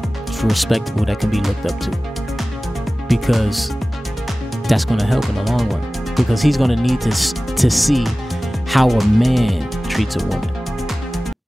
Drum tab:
HH |--x---x---x---xx|--x---x---x---x-|--x---x---x---xx|--x---x---x---x-|
SH |x-xxx-xxx-xxx-xx|x-xxx-xxx-xxx-xx|x-xxx-xxx-xxx-xx|x-xxx-xxx-xxx-xx|
CP |-x--x-------x---|----x-------x---|-x--x-------x---|----x-------x---|
T2 |-----o-o-------o|-----o-o--o-----|-----o-o-------o|-----o-o--o-----|
BD |o---o---o---o---|o---o---o---o---|o---o---o---o---|o---o---o---o---|

HH |--x---x---x---xx|--x---x---x---x-|
SH |x-xxx-xxx-xxx-xx|x-xxx-xxx-xxx-xx|
CP |-x--x-------x---|----x-------x---|
T2 |-----o-o-------o|-----o-o--o-----|
BD |o---o---o---o---|o---o---o---o---|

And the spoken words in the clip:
respectable that can be looked up to. Because that's going to help in the long run. Because he's going to need to to see how a man treats a woman.